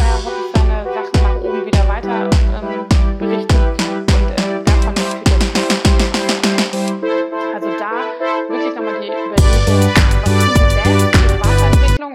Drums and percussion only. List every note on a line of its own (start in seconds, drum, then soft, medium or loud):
0.55 kick loud
0.55 snare medium
1.14 kick loud
1.14 snare medium
1.73 kick loud
1.73 snare medium
2.32 kick loud
2.32 snare medium
2.91 kick loud
2.91 snare medium
3.49 kick loud
3.49 snare medium
3.79 snare medium
4.08 kick loud
4.08 snare medium
4.38 snare medium
4.67 kick loud
4.67 snare loud
4.67 closed hi-hat medium
4.82 closed hi-hat medium
4.96 snare medium
4.96 open hi-hat medium
5.11 closed hi-hat soft
5.26 kick loud
5.26 snare loud
5.26 closed hi-hat medium
5.41 snare loud
5.41 closed hi-hat medium
5.55 snare loud
5.55 open hi-hat medium
5.70 snare loud
5.70 closed hi-hat medium
5.85 kick loud
5.85 snare loud
5.85 closed hi-hat medium
5.99 snare loud
5.99 closed hi-hat soft
6.14 snare loud
6.14 open hi-hat medium
6.29 snare loud
6.29 closed hi-hat medium
6.44 snare loud
6.44 closed hi-hat medium
6.58 snare loud
6.58 closed hi-hat soft
6.73 open hi-hat medium
6.88 closed hi-hat medium
9.38 kick loud
9.38 closed hi-hat medium
9.38 crash loud
9.38 shaker medium
9.53 closed hi-hat medium
9.53 shaker medium
9.67 open hi-hat medium
9.67 shaker soft
9.82 closed hi-hat soft
9.82 shaker medium
9.96 kick loud
9.96 snare medium
9.96 clap loud
9.96 closed hi-hat medium
9.96 shaker medium
10.11 closed hi-hat medium
10.11 shaker medium
10.26 open hi-hat medium
10.26 shaker medium
10.40 closed hi-hat medium
10.40 shaker medium
10.56 kick loud
10.56 closed hi-hat medium
10.56 shaker medium
10.70 closed hi-hat medium
10.70 shaker medium
10.85 open hi-hat medium
10.85 shaker soft
10.99 closed hi-hat medium
10.99 shaker medium
11.14 kick loud
11.14 snare medium
11.14 clap loud
11.14 closed hi-hat medium
11.14 shaker medium
11.29 closed hi-hat soft
11.29 shaker medium
11.44 open hi-hat medium
11.44 shaker medium
11.58 closed hi-hat medium
11.58 shaker medium
11.73 kick loud
11.73 closed hi-hat medium
11.73 shaker medium
11.88 closed hi-hat medium
11.88 shaker medium